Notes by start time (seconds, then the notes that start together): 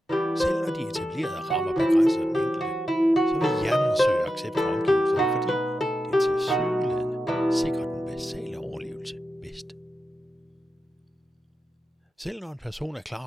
0.09 E3 G3 B3 G4
0.40 C5
0.67 B4
0.95 A4
1.23 G4
1.50 F#4
1.76 E3 F#3 C4 E4
2.06 A4
2.35 G4
2.61 F#4
2.88 E4
3.16 F#4
3.41 D#3 F#3 B3 A4
3.71 D#5
3.99 C5
4.27 B4
4.55 E3 G3 B3 A4
4.88 G4
5.16 B2 A3 D#4 F#4
5.49 B4
5.81 A4
6.13 G4
6.47 B2 A3 D#4 F#4
7.27 E2 B2 G3 B3 E4